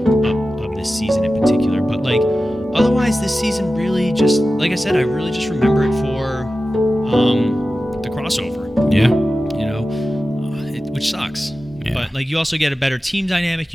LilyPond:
\new Staff \with { instrumentName = "Felt piano" } { \time 4/4 \key d \major \tempo 4 = 82 << { a'4. cis''8 d''4 a'4 | b'2 a'4 fis'4 | g'4. a'8 b'4 r4 | <d, d a e' fis' d'' e''>1 | } \\ { d,2 <b d' fis'>2 | d,2 <a d' fis'>2 | d,2 <b d' g'>2 | r1 | } >> }